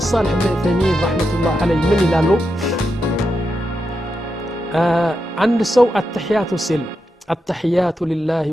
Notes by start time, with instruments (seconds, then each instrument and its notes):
0.01 fingered electric bass F1, horn section G#3 C#4 F4 G#4, tonewheel organ A#3 C#4 F4, tambourine
0.24 fingered electric bass G#1, upright piano C#4 F4 A#4, tambourine
0.32 upright piano C#4 F4 A#4
0.41 fingered electric bass A#1, clap, tambourine
0.63 horn section A#3 A#4, upright piano C#4 F4 A#4, tambourine
0.79 fingered electric bass F1, tonewheel organ F3 A3 C4 D#4 A4, horn section C4 D#4 A4 C5, tambourine
1.03 upright piano A3 C4 D#4 F4 C5, horn section D#4 D#5, tambourine
1.11 upright piano A3 C4 D#4 F4 A4
1.20 fingered electric bass G#1, horn section C4 D#4 A4 C5, clap, tambourine
1.42 fingered electric bass A1, upright piano A3 C4 D#4 F4 D#5, tambourine
1.52 upright piano A3 C4 D#4 F4 D#5
1.59 fingered electric bass A#1, upright piano A#2, tonewheel organ F3 G#3 A#3 C4 G#4, horn section A#3 C#4 F4 A#4, tambourine
1.64 tonewheel organ C#4
1.82 fingered electric bass C#2, upright piano G#3 A#3 C#4 F4 A#4, tambourine
1.91 upright piano G#3 A#3 C#4 F4 C#5
1.99 fingered electric bass D#2, clap, tambourine
2.22 upright piano G#3 A#3 C#4 F4 A#4, tambourine
2.40 fingered electric bass F2, tambourine
2.62 upright piano G#3 A#3 C#4 F4 G#4, tambourine
2.71 upright piano G#3 A#3 C#4 F4 C5
2.80 fingered electric bass G#1, clap, tambourine
3.02 fingered electric bass A1, upright piano G#3 A#3 C#4 F4 C#5, tambourine
3.10 upright piano G#3 A#3 C#4 F4 A#4
3.17 fingered electric bass A#1, upright piano A#1 G#3 C#4 F4, tonewheel organ F3 A#3 C#4 G#4, clap
3.22 upright piano A#4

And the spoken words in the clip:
صالح بن عثيمين رحمة الله عليه يلالو؟ آه عند سو التحيات سل. التحيات لله